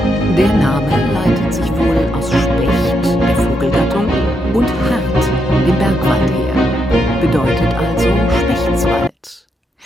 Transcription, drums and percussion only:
0, 0, Header, 1, 2, 480
1, 0, Start_track
1, 0, Key_signature, -5, "minor"
1, 0, Tempo, 705882
1, 857, Time_signature, 4, 2, 24, 8
1, 6170, End_track
2, 0, Start_track
2, 0, Title_t, "Taiko and cinematic ensemble drums"
2, 257, Note_on_c, 9, 41, 76
2, 325, Note_off_c, 9, 41, 0
2, 373, Note_on_c, 9, 47, 92
2, 441, Note_off_c, 9, 47, 0
2, 493, Note_on_c, 9, 47, 87
2, 561, Note_off_c, 9, 47, 0
2, 612, Note_on_c, 9, 45, 87
2, 680, Note_off_c, 9, 45, 0
2, 732, Note_on_c, 9, 43, 89
2, 800, Note_off_c, 9, 43, 0
2, 853, Note_on_c, 9, 41, 94
2, 921, Note_off_c, 9, 41, 0
2, 1209, Note_on_c, 9, 41, 72
2, 1277, Note_off_c, 9, 41, 0
2, 1572, Note_on_c, 9, 41, 70
2, 1640, Note_off_c, 9, 41, 0
2, 1813, Note_on_c, 9, 41, 69
2, 1881, Note_off_c, 9, 41, 0
2, 2173, Note_on_c, 9, 41, 85
2, 2241, Note_off_c, 9, 41, 0
2, 2772, Note_on_c, 9, 41, 101
2, 2840, Note_off_c, 9, 41, 0
2, 3131, Note_on_c, 9, 41, 73
2, 3199, Note_off_c, 9, 41, 0
2, 3494, Note_on_c, 9, 41, 81
2, 3562, Note_off_c, 9, 41, 0
2, 3734, Note_on_c, 9, 41, 75
2, 3802, Note_off_c, 9, 41, 0
2, 4095, Note_on_c, 9, 41, 78
2, 4163, Note_off_c, 9, 41, 0
2, 4694, Note_on_c, 9, 41, 99
2, 4762, Note_off_c, 9, 41, 0
2, 5055, Note_on_c, 9, 41, 71
2, 5123, Note_off_c, 9, 41, 0
2, 5415, Note_on_c, 9, 41, 76
2, 5483, Note_off_c, 9, 41, 0
2, 5652, Note_on_c, 9, 41, 76
2, 5720, Note_off_c, 9, 41, 0
2, 6011, Note_on_c, 9, 41, 87
2, 6079, Note_off_c, 9, 41, 0
2, 6170, End_track
0, 0, End_of_file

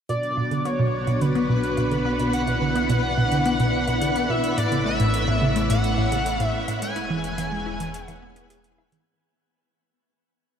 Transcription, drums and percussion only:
0, 0, Header, 1, 2, 480
1, 0, Start_track
1, 0, Tempo, 560748
1, 79, Time_signature, 4, 2, 24, 8
1, 9065, End_track
2, 0, Start_track
2, 0, Title_t, "Drums"
2, 79, Note_on_c, 9, 42, 58
2, 165, Note_off_c, 9, 42, 0
2, 199, Note_on_c, 9, 42, 33
2, 285, Note_off_c, 9, 42, 0
2, 319, Note_on_c, 9, 77, 42
2, 405, Note_off_c, 9, 77, 0
2, 440, Note_on_c, 9, 42, 46
2, 525, Note_off_c, 9, 42, 0
2, 559, Note_on_c, 9, 42, 58
2, 645, Note_off_c, 9, 42, 0
2, 919, Note_on_c, 9, 42, 48
2, 919, Note_on_c, 9, 77, 42
2, 1004, Note_off_c, 9, 42, 0
2, 1004, Note_off_c, 9, 77, 0
2, 1039, Note_on_c, 9, 42, 60
2, 1125, Note_off_c, 9, 42, 0
2, 1159, Note_on_c, 9, 42, 33
2, 1245, Note_off_c, 9, 42, 0
2, 1399, Note_on_c, 9, 42, 47
2, 1485, Note_off_c, 9, 42, 0
2, 1518, Note_on_c, 9, 42, 58
2, 1518, Note_on_c, 9, 77, 42
2, 1604, Note_off_c, 9, 42, 0
2, 1604, Note_off_c, 9, 77, 0
2, 1639, Note_on_c, 9, 42, 34
2, 1724, Note_off_c, 9, 42, 0
2, 1879, Note_on_c, 9, 42, 48
2, 1964, Note_off_c, 9, 42, 0
2, 1998, Note_on_c, 9, 42, 63
2, 2083, Note_off_c, 9, 42, 0
2, 2118, Note_on_c, 9, 42, 35
2, 2118, Note_on_c, 9, 77, 42
2, 2204, Note_off_c, 9, 42, 0
2, 2204, Note_off_c, 9, 77, 0
2, 2358, Note_on_c, 9, 42, 48
2, 2444, Note_off_c, 9, 42, 0
2, 2478, Note_on_c, 9, 42, 65
2, 2564, Note_off_c, 9, 42, 0
2, 2719, Note_on_c, 9, 77, 43
2, 2804, Note_off_c, 9, 77, 0
2, 2838, Note_on_c, 9, 42, 49
2, 2924, Note_off_c, 9, 42, 0
2, 2958, Note_on_c, 9, 42, 63
2, 3044, Note_off_c, 9, 42, 0
2, 3078, Note_on_c, 9, 42, 36
2, 3164, Note_off_c, 9, 42, 0
2, 3317, Note_on_c, 9, 42, 48
2, 3317, Note_on_c, 9, 77, 42
2, 3403, Note_off_c, 9, 42, 0
2, 3403, Note_off_c, 9, 77, 0
2, 3437, Note_on_c, 9, 42, 64
2, 3523, Note_off_c, 9, 42, 0
2, 3558, Note_on_c, 9, 42, 35
2, 3643, Note_off_c, 9, 42, 0
2, 3798, Note_on_c, 9, 42, 50
2, 3884, Note_off_c, 9, 42, 0
2, 3919, Note_on_c, 9, 42, 63
2, 3919, Note_on_c, 9, 77, 40
2, 4005, Note_off_c, 9, 42, 0
2, 4005, Note_off_c, 9, 77, 0
2, 4039, Note_on_c, 9, 42, 36
2, 4124, Note_off_c, 9, 42, 0
2, 4278, Note_on_c, 9, 42, 50
2, 4364, Note_off_c, 9, 42, 0
2, 4398, Note_on_c, 9, 42, 65
2, 4484, Note_off_c, 9, 42, 0
2, 4519, Note_on_c, 9, 77, 40
2, 4605, Note_off_c, 9, 77, 0
2, 4758, Note_on_c, 9, 42, 50
2, 4844, Note_off_c, 9, 42, 0
2, 4878, Note_on_c, 9, 42, 63
2, 4964, Note_off_c, 9, 42, 0
2, 4999, Note_on_c, 9, 42, 37
2, 5085, Note_off_c, 9, 42, 0
2, 5118, Note_on_c, 9, 77, 43
2, 5204, Note_off_c, 9, 77, 0
2, 5238, Note_on_c, 9, 42, 49
2, 5324, Note_off_c, 9, 42, 0
2, 5359, Note_on_c, 9, 42, 64
2, 5444, Note_off_c, 9, 42, 0
2, 5478, Note_on_c, 9, 42, 36
2, 5564, Note_off_c, 9, 42, 0
2, 5719, Note_on_c, 9, 42, 52
2, 5719, Note_on_c, 9, 77, 42
2, 5805, Note_off_c, 9, 42, 0
2, 5805, Note_off_c, 9, 77, 0
2, 5838, Note_on_c, 9, 42, 64
2, 5924, Note_off_c, 9, 42, 0
2, 5957, Note_on_c, 9, 42, 34
2, 6043, Note_off_c, 9, 42, 0
2, 6198, Note_on_c, 9, 42, 48
2, 6283, Note_off_c, 9, 42, 0
2, 6318, Note_on_c, 9, 42, 68
2, 6318, Note_on_c, 9, 77, 42
2, 6404, Note_off_c, 9, 42, 0
2, 6404, Note_off_c, 9, 77, 0
2, 6678, Note_on_c, 9, 42, 51
2, 6764, Note_off_c, 9, 42, 0
2, 6798, Note_on_c, 9, 42, 66
2, 6884, Note_off_c, 9, 42, 0
2, 6918, Note_on_c, 9, 42, 36
2, 6918, Note_on_c, 9, 77, 42
2, 7004, Note_off_c, 9, 42, 0
2, 7004, Note_off_c, 9, 77, 0
2, 7158, Note_on_c, 9, 42, 48
2, 7243, Note_off_c, 9, 42, 0
2, 7278, Note_on_c, 9, 42, 64
2, 7364, Note_off_c, 9, 42, 0
2, 7398, Note_on_c, 9, 42, 38
2, 7483, Note_off_c, 9, 42, 0
2, 7518, Note_on_c, 9, 77, 42
2, 7604, Note_off_c, 9, 77, 0
2, 7638, Note_on_c, 9, 42, 51
2, 7724, Note_off_c, 9, 42, 0
2, 9065, End_track
0, 0, End_of_file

